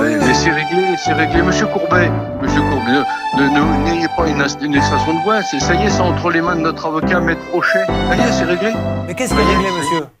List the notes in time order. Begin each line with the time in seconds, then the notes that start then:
0.20 D2 D3 F#3 A3 D4 A4 A5
0.42 A5
0.47 G5
1.02 A1 A2 F#3 A3 F#5
1.06 A1 D4 A4
1.31 D2 D3 F#3 A3 D4 E5
1.36 A4
1.62 D5
1.91 A1 A2 F#3 A3 D4 A4
2.26 E1 E2
2.33 F1 F2
2.40 F#1 F#2
2.47 G1 G2 G3 B3 D4 A4 A5
2.78 G5
3.08 A5
3.33 D2 D3 G3 B3 D4 A4
3.51 F#5
3.62 G1 G2 G3 B3 D4 A4 G5
4.18 D2 D3 G3 B3 D4 A4
4.75 G1 G2 D3 G3 B3 G4 A5
5.03 G5
5.59 D2 D3 G3 B3 G4 F#5
5.88 G1 G2 D3 G3 B3 G4 E5
6.19 D5
6.45 D2 D3 G3 B3 G4
7.02 C2 C3 E3 G3 C4 G4
7.33 C5
7.63 E5
7.88 G1 G2 E3 G3 C4 G4 F#5
8.17 C2 C3 E3 G3 C4 G4 E5
8.74 G1 G2 E3 G3 C4 G4
9.30 C2 C3 E3 A3 C4 A4 C6
9.58 B5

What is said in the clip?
Ah oui, oui. Mais c'est réglé, c'est réglé. Monsieur Courbet, Monsieur Courbet, ne- ne- ne- n'ayez pas une, une extension de voix. Ça y est, c'est entre les mains de notre avocat, Maître Hochet. Ça y est, c'est réglé. Mais qu'est-ce qui est réglé, monsieur?